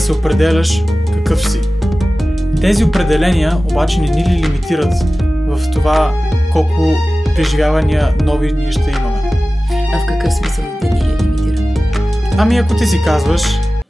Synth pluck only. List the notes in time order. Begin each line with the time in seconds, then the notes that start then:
Already playing: G#2
0.32 G3
0.51 G3
0.70 G#2
0.88 G#2
1.07 G#2
1.26 G#2
1.44 G#2
1.82 G3
2.00 G3
2.19 F2
2.38 F2
2.57 F2
2.76 F2
2.94 F2
3.32 F3
3.51 F3
3.70 F2
3.88 F2
4.07 F2
4.26 F2
4.45 F2
4.82 F3
5.01 F3
11.19 G#2
11.39 G#2
11.57 G#2
11.76 G#2
11.95 G#2
12.32 G3
12.50 G3
12.70 G#2
12.88 G#2
13.07 G#2
13.26 G#2
13.44 G#2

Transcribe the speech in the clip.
се определяш какъв си. Тези определения обаче не ни ли лимитират в това колко преживявания нови ние ще имаме? А в какъв смисъл не ни ли лимитират? Ами ако ти си казваш,